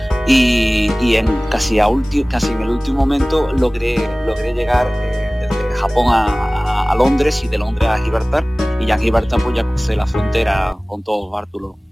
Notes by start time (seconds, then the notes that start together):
Already playing: G#2 F#4 G#4 B4 D#5
0.10 G#1 F#4 G#4 B4, kick, closed hi-hat
0.50 closed hi-hat
0.88 F#4 G#4 A#4, snare, closed hi-hat
1.06 closed hi-hat
1.26 G1 G2 D#4 G4 A#4, kick, crash
1.64 G1, closed hi-hat
1.84 closed hi-hat
2.04 closed hi-hat
2.22 A#1
2.41 G1 D#4 G4 A#4, snare, closed hi-hat
2.81 closed hi-hat
3.00 kick
3.19 G1 D#4 G4 A#4, kick, closed hi-hat
3.58 kick, closed hi-hat
3.95 G#1 D#4 G4 A#4 D#5, snare, closed hi-hat
4.34 G1, closed hi-hat
4.56 D#5
4.74 G#1 G#2 F#4 G#4 B4, kick, closed hi-hat
4.94 closed hi-hat
5.13 closed hi-hat
5.30 A#1
5.49 G#1 F#4 G#4 B4, snare, closed hi-hat
5.89 D#5, closed hi-hat
6.08 kick
6.26 G#1 F#4 G#4 B4 F#5, kick, closed hi-hat
6.65 F#5, closed hi-hat
7.04 F#4 G#4 B4, snare, closed hi-hat
7.23 closed hi-hat
7.41 A#1, closed hi-hat
7.80 B1 B2 D#4 F#4 B4, kick, closed hi-hat
8.20 closed hi-hat
8.38 B1
8.58 B1 D#4 F#4 C#5, snare, closed hi-hat
8.97 closed hi-hat
9.17 kick
9.35 B1 D#4 F#4 B4, kick, snare
9.76 high tom
9.96 high tom
10.14 B1 D#4 F#4 G#4 D#5, mid tom
10.54 F#1, floor tom